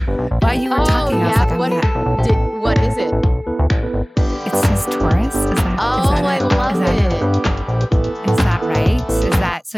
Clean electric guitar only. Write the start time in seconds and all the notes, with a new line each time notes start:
0.42 G4
0.66 G4
1.12 A4
1.36 A4
1.71 B4
1.83 A4
2.19 G4
2.29 A4